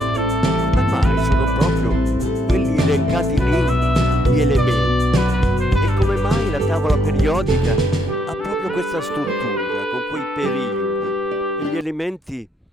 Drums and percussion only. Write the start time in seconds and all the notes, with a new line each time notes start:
0.00 shaker
0.15 shaker
0.29 shaker
0.43 snare, shaker
0.59 shaker
0.73 kick
0.88 shaker
1.03 kick, shaker
1.18 shaker
1.32 kick
1.47 shaker
1.61 snare, shaker
1.76 shaker
2.06 shaker
2.20 shaker
2.35 shaker
2.50 kick, shaker
2.65 shaker
2.78 snare, shaker
2.93 shaker
3.09 snare
3.23 shaker
3.37 kick, shaker
3.52 shaker
3.67 shaker
3.82 shaker
3.96 snare, shaker
4.11 shaker
4.25 kick, shaker
4.41 shaker
4.55 kick, shaker
4.70 shaker
5.00 shaker
5.14 snare, shaker
5.29 shaker
5.43 kick, snare, shaker
5.57 shaker
5.72 kick, shaker
5.87 shaker
6.02 kick, shaker
6.17 shaker
6.30 snare, shaker
6.46 shaker
6.61 shaker
6.75 shaker
6.90 kick, shaker
7.05 shaker
7.19 kick, shaker
7.34 shaker
7.48 snare
7.63 snare
7.78 snare
7.93 snare